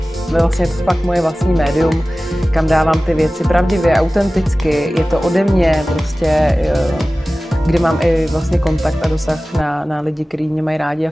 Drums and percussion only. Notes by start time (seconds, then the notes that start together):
0.02 open hi-hat
0.14 closed hi-hat, open hi-hat
0.27 snare, closed hi-hat, high conga
0.39 kick, closed hi-hat
0.53 finger snap, snare, closed hi-hat
0.64 closed hi-hat, open hi-hat, low conga
0.78 closed hi-hat, high conga
0.90 finger snap, kick, snare, closed hi-hat
1.04 closed hi-hat
1.15 closed hi-hat, open hi-hat, high conga
1.29 closed hi-hat
1.41 kick, closed hi-hat
1.54 snare, high conga
1.66 finger snap, closed hi-hat, open hi-hat
1.80 snare, closed hi-hat, low conga
1.92 finger snap, kick, snare, closed hi-hat, high conga
2.06 closed hi-hat
2.17 open hi-hat
2.31 closed hi-hat, high conga
2.43 kick, closed hi-hat
2.56 snare, closed hi-hat
2.68 closed hi-hat, open hi-hat, low conga
2.82 closed hi-hat, high conga
2.93 finger snap, kick, snare, closed hi-hat
3.19 closed hi-hat, open hi-hat, high conga
3.34 snare
3.44 kick, closed hi-hat
3.58 closed hi-hat, high conga
3.70 finger snap, closed hi-hat, open hi-hat
3.84 closed hi-hat, low conga
3.95 finger snap, kick, snare, closed hi-hat, high conga
4.09 open hi-hat
4.21 closed hi-hat, open hi-hat
4.34 snare, closed hi-hat, high conga
4.46 kick, closed hi-hat
4.60 finger snap, snare, closed hi-hat
4.71 snare, closed hi-hat, open hi-hat, low conga
4.85 closed hi-hat, high conga
4.96 finger snap, kick, closed hi-hat, open hi-hat
5.11 closed hi-hat
5.22 snare, closed hi-hat, open hi-hat, high conga
5.36 closed hi-hat
5.48 kick, closed hi-hat
5.61 snare, high conga
5.73 finger snap, closed hi-hat, open hi-hat, ride
5.87 snare, closed hi-hat, low conga
5.99 finger snap, kick, snare, closed hi-hat, high conga
6.13 closed hi-hat
6.24 open hi-hat, ride
6.38 closed hi-hat, high conga
6.49 kick, closed hi-hat
6.63 snare, closed hi-hat
6.75 closed hi-hat, open hi-hat, ride, low conga
6.89 closed hi-hat, high conga
7.00 finger snap, kick, snare, closed hi-hat
7.25 closed hi-hat, open hi-hat, ride, high conga
7.39 snare
7.51 kick, closed hi-hat
7.65 closed hi-hat, high conga
7.76 finger snap, closed hi-hat, open hi-hat, ride
7.90 closed hi-hat, low conga
8.02 finger snap, kick, snare, closed hi-hat, high conga
8.16 open hi-hat
8.27 closed hi-hat, open hi-hat, ride
8.41 closed hi-hat, high conga
8.52 kick, closed hi-hat
8.67 finger snap, snare, closed hi-hat
8.78 closed hi-hat, open hi-hat, ride, low conga
8.92 closed hi-hat, high conga
9.04 finger snap, kick, snare, closed hi-hat
9.18 closed hi-hat
9.29 closed hi-hat, open hi-hat, ride, high conga
9.43 snare, closed hi-hat
9.55 kick, closed hi-hat